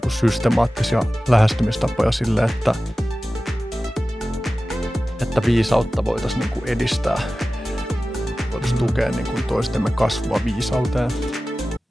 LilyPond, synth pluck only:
\new Staff \with { instrumentName = "Synth pluck" } { \time 4/4 \key a \minor \tempo 4 = 122 r16 a''16 a'16 a'16 a'16 r8 a''16 a'16 a'16 a'16 r8 a''16 a'16 a'16 | a'16 r8 a''16 a'16 a'16 a'16 r8 a''16 r16 a'16 a'16 r16 e''16 e''16 | a'16 a'16 a'16 r8 a''16 a'16 a'16 a'16 r8 a''16 a'16 a'16 a'16 r16 | r16 a''16 a'16 a'16 a'16 r8 a''16 a'16 a'16 a'16 r8 a''16 a'16 a'16 |
a'16 r8 a''16 a'16 a'16 a'16 r8 a''16 a'16 a'16 a'16 r8 a''16 | a'16 a'16 a'16 r8 a''16 a'16 a'16 a'16 r16 a'16 a'16 r16 a'16 c''16 a'16 | }